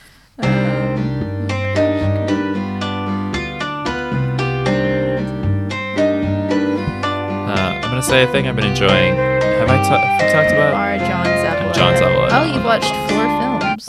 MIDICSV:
0, 0, Header, 1, 6, 480
1, 0, Start_track
1, 0, Key_signature, -3, "minor"
1, 0, Tempo, 527241
1, 391, Time_signature, 4, 2, 24, 8
1, 12525, End_track
2, 0, Start_track
2, 0, Title_t, "Flute"
2, 0, Program_c, 0, 73
2, 8091, Note_on_c, 0, 72, 87
2, 8308, Note_off_c, 0, 72, 0
2, 8342, Note_on_c, 0, 72, 85
2, 8810, Note_on_c, 0, 79, 101
2, 8824, Note_off_c, 0, 72, 0
2, 9284, Note_on_c, 0, 75, 93
2, 9298, Note_off_c, 0, 79, 0
2, 9764, Note_on_c, 0, 77, 85
2, 9778, Note_off_c, 0, 75, 0
2, 10239, Note_on_c, 0, 75, 78
2, 10252, Note_off_c, 0, 77, 0
2, 10470, Note_off_c, 0, 75, 0
2, 10475, Note_on_c, 0, 74, 78
2, 10720, Note_on_c, 0, 72, 75
2, 10734, Note_off_c, 0, 74, 0
2, 11196, Note_off_c, 0, 72, 0
2, 12413, Note_on_c, 0, 79, 95
2, 12525, Note_off_c, 0, 79, 0
2, 12525, End_track
3, 0, Start_track
3, 0, Title_t, "Cuban tres"
3, 0, Program_c, 1, 25
3, 392, Note_on_c, 1, 60, 58
3, 858, Note_off_c, 1, 60, 0
3, 1358, Note_on_c, 1, 60, 62
3, 1589, Note_off_c, 1, 60, 0
3, 1602, Note_on_c, 1, 63, 62
3, 2064, Note_off_c, 1, 63, 0
3, 2078, Note_on_c, 1, 71, 57
3, 2542, Note_off_c, 1, 71, 0
3, 2561, Note_on_c, 1, 62, 59
3, 3024, Note_off_c, 1, 62, 0
3, 3040, Note_on_c, 1, 65, 62
3, 3271, Note_off_c, 1, 65, 0
3, 3281, Note_on_c, 1, 62, 57
3, 3512, Note_off_c, 1, 62, 0
3, 3516, Note_on_c, 1, 71, 63
3, 3982, Note_off_c, 1, 71, 0
3, 3993, Note_on_c, 1, 67, 60
3, 4228, Note_off_c, 1, 67, 0
3, 4242, Note_on_c, 1, 60, 65
3, 4705, Note_off_c, 1, 60, 0
3, 5198, Note_on_c, 1, 60, 61
3, 5430, Note_off_c, 1, 60, 0
3, 5442, Note_on_c, 1, 63, 60
3, 5905, Note_off_c, 1, 63, 0
3, 5924, Note_on_c, 1, 71, 55
3, 6387, Note_off_c, 1, 71, 0
3, 6400, Note_on_c, 1, 62, 60
3, 6865, Note_off_c, 1, 62, 0
3, 6887, Note_on_c, 1, 65, 64
3, 7115, Note_off_c, 1, 65, 0
3, 7126, Note_on_c, 1, 62, 59
3, 7355, Note_off_c, 1, 62, 0
3, 7368, Note_on_c, 1, 71, 64
3, 7828, Note_off_c, 1, 71, 0
3, 7843, Note_on_c, 1, 67, 55
3, 8073, Note_off_c, 1, 67, 0
3, 8091, Note_on_c, 1, 60, 66
3, 8549, Note_off_c, 1, 60, 0
3, 8567, Note_on_c, 1, 63, 61
3, 8795, Note_off_c, 1, 63, 0
3, 8815, Note_on_c, 1, 67, 62
3, 9271, Note_off_c, 1, 67, 0
3, 9279, Note_on_c, 1, 60, 77
3, 9742, Note_off_c, 1, 60, 0
3, 10240, Note_on_c, 1, 65, 67
3, 10702, Note_off_c, 1, 65, 0
3, 10719, Note_on_c, 1, 60, 80
3, 11181, Note_off_c, 1, 60, 0
3, 11194, Note_on_c, 1, 65, 68
3, 11658, Note_off_c, 1, 65, 0
3, 11674, Note_on_c, 1, 68, 66
3, 11905, Note_off_c, 1, 68, 0
3, 11916, Note_on_c, 1, 62, 73
3, 12378, Note_off_c, 1, 62, 0
3, 12389, Note_on_c, 1, 65, 62
3, 12525, Note_off_c, 1, 65, 0
3, 12525, End_track
4, 0, Start_track
4, 0, Title_t, "Steel-string acoustic guitar"
4, 0, Program_c, 2, 25
4, 384, Note_on_c, 2, 48, 62
4, 391, Note_on_c, 2, 51, 57
4, 394, Note_on_c, 2, 55, 60
4, 398, Note_on_c, 2, 62, 63
4, 401, Note_on_c, 2, 67, 63
4, 859, Note_off_c, 2, 48, 0
4, 859, Note_off_c, 2, 51, 0
4, 864, Note_off_c, 2, 55, 0
4, 866, Note_off_c, 2, 62, 0
4, 867, Note_off_c, 2, 67, 0
4, 870, Note_on_c, 2, 51, 39
4, 875, Note_on_c, 2, 55, 44
4, 879, Note_on_c, 2, 62, 46
4, 885, Note_on_c, 2, 67, 46
4, 1342, Note_off_c, 2, 51, 0
4, 1345, Note_off_c, 2, 55, 0
4, 1347, Note_off_c, 2, 62, 0
4, 1350, Note_off_c, 2, 67, 0
4, 1591, Note_on_c, 2, 67, 59
4, 1596, Note_on_c, 2, 62, 57
4, 1601, Note_on_c, 2, 55, 45
4, 1610, Note_on_c, 2, 51, 49
4, 1817, Note_off_c, 2, 51, 0
4, 1823, Note_off_c, 2, 55, 0
4, 1823, Note_off_c, 2, 67, 0
4, 1825, Note_off_c, 2, 62, 0
4, 1827, Note_on_c, 2, 51, 45
4, 1834, Note_on_c, 2, 55, 45
4, 1842, Note_on_c, 2, 62, 45
4, 1846, Note_on_c, 2, 67, 47
4, 2057, Note_off_c, 2, 67, 0
4, 2061, Note_off_c, 2, 51, 0
4, 2064, Note_off_c, 2, 62, 0
4, 2065, Note_off_c, 2, 55, 0
4, 2068, Note_on_c, 2, 67, 56
4, 2075, Note_on_c, 2, 62, 60
4, 2080, Note_on_c, 2, 55, 54
4, 2086, Note_on_c, 2, 51, 48
4, 2300, Note_off_c, 2, 55, 0
4, 2301, Note_off_c, 2, 67, 0
4, 2305, Note_off_c, 2, 62, 0
4, 2310, Note_off_c, 2, 51, 0
4, 2311, Note_on_c, 2, 55, 61
4, 2321, Note_on_c, 2, 59, 68
4, 2328, Note_on_c, 2, 65, 66
4, 2777, Note_off_c, 2, 55, 0
4, 2788, Note_off_c, 2, 59, 0
4, 2788, Note_on_c, 2, 55, 42
4, 2792, Note_off_c, 2, 65, 0
4, 2800, Note_on_c, 2, 59, 45
4, 2810, Note_on_c, 2, 65, 53
4, 3258, Note_off_c, 2, 55, 0
4, 3269, Note_off_c, 2, 59, 0
4, 3273, Note_off_c, 2, 65, 0
4, 3504, Note_on_c, 2, 65, 60
4, 3521, Note_on_c, 2, 59, 48
4, 3740, Note_off_c, 2, 65, 0
4, 3744, Note_on_c, 2, 55, 45
4, 3745, Note_off_c, 2, 59, 0
4, 3756, Note_on_c, 2, 59, 51
4, 3765, Note_on_c, 2, 65, 50
4, 3974, Note_off_c, 2, 65, 0
4, 3981, Note_off_c, 2, 55, 0
4, 3985, Note_on_c, 2, 65, 58
4, 3987, Note_off_c, 2, 59, 0
4, 4007, Note_on_c, 2, 59, 52
4, 4221, Note_off_c, 2, 65, 0
4, 4230, Note_on_c, 2, 48, 59
4, 4232, Note_off_c, 2, 59, 0
4, 4235, Note_on_c, 2, 51, 59
4, 4241, Note_on_c, 2, 55, 67
4, 4243, Note_on_c, 2, 62, 73
4, 4249, Note_on_c, 2, 67, 70
4, 4693, Note_off_c, 2, 51, 0
4, 4700, Note_off_c, 2, 55, 0
4, 4704, Note_off_c, 2, 48, 0
4, 4704, Note_on_c, 2, 51, 45
4, 4705, Note_off_c, 2, 62, 0
4, 4711, Note_on_c, 2, 55, 45
4, 4713, Note_off_c, 2, 67, 0
4, 4716, Note_on_c, 2, 62, 50
4, 4723, Note_on_c, 2, 67, 50
4, 5179, Note_off_c, 2, 51, 0
4, 5179, Note_off_c, 2, 62, 0
4, 5180, Note_off_c, 2, 55, 0
4, 5182, Note_off_c, 2, 67, 0
4, 5425, Note_on_c, 2, 67, 53
4, 5430, Note_on_c, 2, 62, 58
4, 5436, Note_on_c, 2, 55, 53
4, 5442, Note_on_c, 2, 51, 46
4, 5651, Note_off_c, 2, 51, 0
4, 5657, Note_off_c, 2, 55, 0
4, 5662, Note_off_c, 2, 67, 0
4, 5662, Note_on_c, 2, 51, 47
4, 5664, Note_off_c, 2, 62, 0
4, 5668, Note_on_c, 2, 55, 47
4, 5675, Note_on_c, 2, 62, 50
4, 5683, Note_on_c, 2, 67, 50
4, 5892, Note_off_c, 2, 67, 0
4, 5900, Note_off_c, 2, 51, 0
4, 5900, Note_off_c, 2, 62, 0
4, 5903, Note_off_c, 2, 55, 0
4, 5903, Note_on_c, 2, 67, 60
4, 5911, Note_on_c, 2, 62, 55
4, 5918, Note_on_c, 2, 55, 56
4, 5920, Note_on_c, 2, 51, 54
4, 6138, Note_off_c, 2, 55, 0
4, 6141, Note_off_c, 2, 67, 0
4, 6145, Note_off_c, 2, 62, 0
4, 6149, Note_off_c, 2, 51, 0
4, 6149, Note_on_c, 2, 55, 57
4, 6161, Note_on_c, 2, 59, 62
4, 6168, Note_on_c, 2, 65, 71
4, 6616, Note_off_c, 2, 55, 0
4, 6627, Note_on_c, 2, 55, 42
4, 6630, Note_off_c, 2, 59, 0
4, 6633, Note_off_c, 2, 65, 0
4, 6639, Note_on_c, 2, 59, 47
4, 6646, Note_on_c, 2, 65, 50
4, 7101, Note_off_c, 2, 55, 0
4, 7104, Note_off_c, 2, 59, 0
4, 7107, Note_off_c, 2, 65, 0
4, 7347, Note_on_c, 2, 65, 59
4, 7367, Note_on_c, 2, 59, 51
4, 7583, Note_off_c, 2, 65, 0
4, 7593, Note_off_c, 2, 59, 0
4, 7598, Note_on_c, 2, 55, 41
4, 7609, Note_on_c, 2, 59, 50
4, 7618, Note_on_c, 2, 65, 47
4, 7825, Note_off_c, 2, 65, 0
4, 7828, Note_off_c, 2, 55, 0
4, 7834, Note_off_c, 2, 59, 0
4, 7836, Note_on_c, 2, 65, 60
4, 7856, Note_on_c, 2, 59, 48
4, 8067, Note_off_c, 2, 65, 0
4, 8077, Note_off_c, 2, 59, 0
4, 8080, Note_on_c, 2, 48, 63
4, 8083, Note_on_c, 2, 51, 68
4, 8085, Note_on_c, 2, 55, 64
4, 8091, Note_on_c, 2, 60, 68
4, 8096, Note_on_c, 2, 67, 73
4, 8548, Note_off_c, 2, 48, 0
4, 8550, Note_off_c, 2, 51, 0
4, 8551, Note_off_c, 2, 55, 0
4, 8554, Note_off_c, 2, 60, 0
4, 8556, Note_off_c, 2, 67, 0
4, 8560, Note_on_c, 2, 51, 47
4, 8567, Note_on_c, 2, 55, 46
4, 8571, Note_on_c, 2, 60, 52
4, 8576, Note_on_c, 2, 67, 51
4, 8789, Note_off_c, 2, 51, 0
4, 8792, Note_off_c, 2, 55, 0
4, 8793, Note_off_c, 2, 67, 0
4, 8794, Note_off_c, 2, 60, 0
4, 8804, Note_on_c, 2, 67, 62
4, 8809, Note_on_c, 2, 60, 57
4, 8816, Note_on_c, 2, 55, 55
4, 8822, Note_on_c, 2, 51, 49
4, 9030, Note_off_c, 2, 67, 0
4, 9032, Note_off_c, 2, 51, 0
4, 9033, Note_off_c, 2, 60, 0
4, 9037, Note_off_c, 2, 55, 0
4, 9278, Note_on_c, 2, 67, 56
4, 9288, Note_on_c, 2, 60, 62
4, 9290, Note_on_c, 2, 55, 58
4, 9300, Note_on_c, 2, 51, 50
4, 9507, Note_off_c, 2, 51, 0
4, 9507, Note_off_c, 2, 67, 0
4, 9510, Note_off_c, 2, 55, 0
4, 9512, Note_off_c, 2, 60, 0
4, 9518, Note_on_c, 2, 51, 47
4, 9521, Note_on_c, 2, 55, 51
4, 9528, Note_on_c, 2, 60, 56
4, 9531, Note_on_c, 2, 67, 55
4, 9986, Note_off_c, 2, 51, 0
4, 9988, Note_off_c, 2, 55, 0
4, 9992, Note_off_c, 2, 60, 0
4, 9993, Note_off_c, 2, 67, 0
4, 9996, Note_on_c, 2, 48, 61
4, 10002, Note_on_c, 2, 53, 65
4, 10006, Note_on_c, 2, 56, 76
4, 10009, Note_on_c, 2, 60, 74
4, 10015, Note_on_c, 2, 65, 72
4, 10455, Note_off_c, 2, 53, 0
4, 10462, Note_off_c, 2, 56, 0
4, 10465, Note_off_c, 2, 48, 0
4, 10465, Note_off_c, 2, 60, 0
4, 10466, Note_on_c, 2, 53, 47
4, 10472, Note_off_c, 2, 65, 0
4, 10473, Note_on_c, 2, 56, 47
4, 10476, Note_on_c, 2, 60, 49
4, 10482, Note_on_c, 2, 65, 54
4, 10700, Note_off_c, 2, 53, 0
4, 10704, Note_off_c, 2, 56, 0
4, 10704, Note_off_c, 2, 65, 0
4, 10705, Note_off_c, 2, 60, 0
4, 10715, Note_on_c, 2, 65, 61
4, 10720, Note_on_c, 2, 60, 62
4, 10725, Note_on_c, 2, 56, 56
4, 10729, Note_on_c, 2, 53, 49
4, 10940, Note_off_c, 2, 53, 0
4, 10941, Note_off_c, 2, 65, 0
4, 10942, Note_off_c, 2, 56, 0
4, 10943, Note_off_c, 2, 60, 0
4, 11189, Note_on_c, 2, 65, 61
4, 11195, Note_on_c, 2, 60, 61
4, 11201, Note_on_c, 2, 56, 60
4, 11209, Note_on_c, 2, 53, 55
4, 11412, Note_off_c, 2, 53, 0
4, 11417, Note_off_c, 2, 56, 0
4, 11421, Note_off_c, 2, 65, 0
4, 11422, Note_off_c, 2, 60, 0
4, 11423, Note_on_c, 2, 53, 45
4, 11427, Note_on_c, 2, 56, 51
4, 11433, Note_on_c, 2, 60, 52
4, 11440, Note_on_c, 2, 65, 56
4, 11897, Note_off_c, 2, 53, 0
4, 11899, Note_off_c, 2, 56, 0
4, 11902, Note_off_c, 2, 60, 0
4, 11905, Note_off_c, 2, 65, 0
4, 11906, Note_on_c, 2, 50, 61
4, 11916, Note_on_c, 2, 56, 76
4, 11924, Note_on_c, 2, 62, 70
4, 11927, Note_on_c, 2, 65, 69
4, 12370, Note_off_c, 2, 50, 0
4, 12377, Note_off_c, 2, 56, 0
4, 12381, Note_on_c, 2, 50, 45
4, 12387, Note_off_c, 2, 62, 0
4, 12388, Note_off_c, 2, 65, 0
4, 12388, Note_on_c, 2, 56, 50
4, 12397, Note_on_c, 2, 62, 46
4, 12402, Note_on_c, 2, 65, 54
4, 12525, Note_off_c, 2, 50, 0
4, 12525, Note_off_c, 2, 56, 0
4, 12525, Note_off_c, 2, 62, 0
4, 12525, Note_off_c, 2, 65, 0
4, 12525, End_track
5, 0, Start_track
5, 0, Title_t, "Upright bass"
5, 0, Program_c, 3, 32
5, 386, Note_on_c, 3, 36, 74
5, 1073, Note_off_c, 3, 36, 0
5, 1103, Note_on_c, 3, 43, 75
5, 1792, Note_off_c, 3, 43, 0
5, 1827, Note_on_c, 3, 43, 75
5, 2972, Note_off_c, 3, 43, 0
5, 3028, Note_on_c, 3, 38, 76
5, 3478, Note_off_c, 3, 38, 0
5, 3511, Note_on_c, 3, 38, 54
5, 3736, Note_off_c, 3, 38, 0
5, 3748, Note_on_c, 3, 36, 76
5, 4892, Note_off_c, 3, 36, 0
5, 4945, Note_on_c, 3, 43, 83
5, 5635, Note_off_c, 3, 43, 0
5, 5668, Note_on_c, 3, 43, 79
5, 6813, Note_off_c, 3, 43, 0
5, 6869, Note_on_c, 3, 38, 79
5, 7320, Note_off_c, 3, 38, 0
5, 7357, Note_on_c, 3, 38, 61
5, 7580, Note_off_c, 3, 38, 0
5, 7596, Note_on_c, 3, 36, 72
5, 8735, Note_off_c, 3, 36, 0
5, 8794, Note_on_c, 3, 43, 83
5, 9478, Note_off_c, 3, 43, 0
5, 9512, Note_on_c, 3, 41, 77
5, 10651, Note_off_c, 3, 41, 0
5, 10706, Note_on_c, 3, 36, 82
5, 11155, Note_off_c, 3, 36, 0
5, 11188, Note_on_c, 3, 36, 58
5, 11413, Note_off_c, 3, 36, 0
5, 11431, Note_on_c, 3, 38, 82
5, 12525, Note_off_c, 3, 38, 0
5, 12525, End_track
6, 0, Start_track
6, 0, Title_t, "Muted steel-string acoustic guitar strokes"
6, 1358, Note_on_c, 9, 29, 49
6, 1449, Note_off_c, 9, 29, 0
6, 3269, Note_on_c, 9, 29, 51
6, 3360, Note_off_c, 9, 29, 0
6, 5184, Note_on_c, 9, 29, 51
6, 5275, Note_off_c, 9, 29, 0
6, 7111, Note_on_c, 9, 29, 54
6, 7203, Note_off_c, 9, 29, 0
6, 9043, Note_on_c, 9, 29, 57
6, 9134, Note_off_c, 9, 29, 0
6, 10944, Note_on_c, 9, 29, 51
6, 11035, Note_off_c, 9, 29, 0
6, 12525, End_track
0, 0, End_of_file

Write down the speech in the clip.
Um. Oh my gosh! Come on. John Zavaleta. Uh, I'm gonna say a thing I've been enjoying. Have I ta- have we talked You about? are John Zavaleta. John Zavaleta Oh, you've watched Letterboxd. four films.